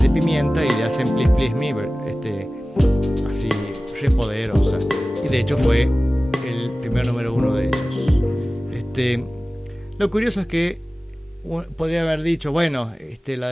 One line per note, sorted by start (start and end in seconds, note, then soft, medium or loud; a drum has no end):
0.00 0.58 D2 loud
0.00 2.76 D3 medium
0.00 1.02 F3 medium
0.00 1.02 A3 medium
0.00 1.02 C4 medium
0.00 2.75 D4 medium
0.00 2.06 F4 medium
0.00 2.76 F4 medium
0.00 2.76 A4 medium
0.00 2.76 C5 loud
0.00 2.05 F5 medium
0.21 shaker soft
0.35 shaker soft
0.58 shaker soft
0.67 finger snap medium
0.67 cross-stick loud
0.67 closed hi-hat medium
0.67 shaker medium
0.93 shaker medium
1.03 1.35 F3 soft
1.03 1.35 A3 soft
1.03 1.35 C4 medium
1.03 shaker medium
1.25 1.36 C2 medium
1.25 kick medium
2.76 3.82 G3 medium
2.76 3.83 D4 medium
2.76 kick loud
2.80 3.40 G1 loud
2.80 3.84 F4 medium
2.80 3.85 A#4 loud
2.80 closed hi-hat medium
2.80 shaker medium
3.03 shaker soft
3.16 shaker soft
3.40 shaker soft
3.51 cross-stick loud
3.51 closed hi-hat medium
3.51 shaker medium
3.74 shaker soft
3.87 shaker soft
4.07 4.18 F1 medium
4.07 kick medium
4.07 shaker soft
4.22 closed hi-hat medium
4.22 shaker medium
4.45 muted upright bass stroke soft
4.45 shaker soft
4.53 4.86 G1 medium
4.53 5.34 G3 medium
4.53 5.35 D4 medium
4.53 kick medium
4.57 4.91 F4 medium
4.57 4.66 G#4 medium
4.57 shaker soft
4.66 4.96 A4 medium
4.80 shaker soft
4.91 5.14 F4 medium
4.91 5.13 A#4 medium
4.91 cross-stick loud
4.91 closed hi-hat medium
4.91 shaker medium
5.15 5.49 G4 medium
5.15 5.48 C5 medium
5.15 shaker soft
5.28 5.57 G1 medium
5.28 shaker soft
5.50 5.84 A4 medium
5.50 5.83 D5 medium
5.50 shaker soft
5.58 6.64 C3 medium
5.58 6.65 C4 medium
5.62 6.23 C2 loud
5.62 6.66 D#4 medium
5.62 6.67 A#4 loud
5.62 closed hi-hat medium
6.34 cross-stick medium
6.34 closed hi-hat medium
6.91 7.01 A#1 medium
7.04 closed hi-hat medium
7.27 muted upright bass stroke soft
7.35 8.07 C3 medium
7.35 8.08 C4 medium
7.39 7.69 C2 medium
7.39 8.09 D#4 medium
7.39 7.75 C5 medium
7.73 cross-stick loud
7.73 closed hi-hat medium
7.95 12.41 G3 medium
7.95 8.09 F4 soft
7.95 8.08 A#4 medium
8.04 12.51 D4 medium
8.04 kick medium
8.09 12.55 G1 medium
8.13 12.60 F4 medium
8.23 12.69 A#4 medium